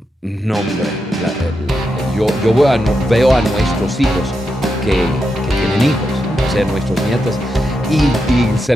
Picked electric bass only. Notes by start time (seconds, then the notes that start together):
1.70 C2
1.85 C2
1.99 C2
2.29 C2
2.44 C2
2.58 C2
2.73 C2
2.86 C2
3.01 C2
3.17 C2
3.30 D#2
3.47 C2
3.60 F2
3.75 C2
3.89 muted picked electric bass stroke
4.04 F#2
4.17 C2
4.47 C2
4.61 C2
4.92 C2
5.05 C2
5.35 C2
5.50 G2
5.80 F2
5.94 C2
6.09 C2
6.24 C2
6.38 C2
6.53 C2
6.68 C2
6.98 C2
7.12 C2
7.27 C2
7.42 C2
7.56 C2
7.71 C2
7.86 C2
8.00 D#2
8.15 C2
8.29 F2
8.44 C2
8.60 muted picked electric bass stroke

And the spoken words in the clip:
no hombre, la- el- yo, yo veo, a, veo a nuestros hijos que, que tienen hijos, o sea, nuestros nietos, y, y se